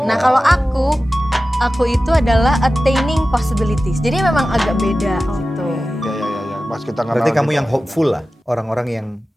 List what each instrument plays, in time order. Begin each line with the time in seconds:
0.51 808-style bass B1, ambient pad D3 A3 B3, kick, closed hi-hat
0.92 closed hi-hat
1.12 synth bell C#6, closed hi-hat
1.32 synth bell B5, clap, closed hi-hat
1.53 synth bell B5, closed hi-hat
1.74 closed hi-hat
1.94 808-style bass B1, kick, closed hi-hat
2.14 808-style bass B1, kick, closed hi-hat
2.35 808-style bass B1, kick
2.55 closed hi-hat
2.76 synth bell C#6, closed hi-hat
2.96 synth bell B5, clap, closed hi-hat
3.16 808-style bass B1, synth bell C#6, kick, closed hi-hat
3.37 closed hi-hat
3.57 closed hi-hat
3.78 808-style bass D1, ambient pad A3 C#4 E4 F#4, kick, closed hi-hat
4.18 closed hi-hat
4.38 synth bell D6, closed hi-hat
4.49 808-style bass A1
4.58 synth bell C#6, clap, closed hi-hat
4.80 synth bell C#6, closed hi-hat
5.00 closed hi-hat
5.20 808-style bass D1, kick, closed hi-hat
6.02 synth bell D6
6.22 synth bell C#6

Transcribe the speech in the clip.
Nah Oh. kalau aku, aku itu adalah attaining possibilities. Jadi memang agak beda Oke. gitu. Ya ya ya ya. Pas kita Berarti kamu yang hopeful lah, orang-orang yang